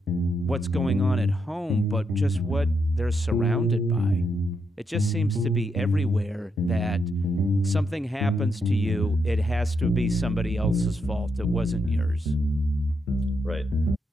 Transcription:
0.07 F2
0.73 F2
0.89 G2
1.70 G#2
2.09 G2
2.35 F2
2.50 D#2
3.32 A#2
3.98 G2
4.13 F2
4.95 G#2
5.35 A#2
5.75 G2
6.57 F2
7.24 F2
7.38 G2
8.21 G#2
8.61 G2
8.87 F2
9.02 D#2
9.83 A#1
10.48 C2
10.63 A#1
11.04 C2
11.44 A#1
11.85 D#2
12.26 D2
13.07 C2
13.72 D#2
13.87 C2

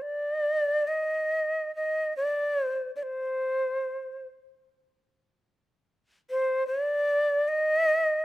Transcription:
0.02 D5
0.87 D#5
1.76 D#5
2.17 D5
2.65 C5
2.96 D5
3.03 C5
6.30 C5
6.67 D5
7.48 D#5

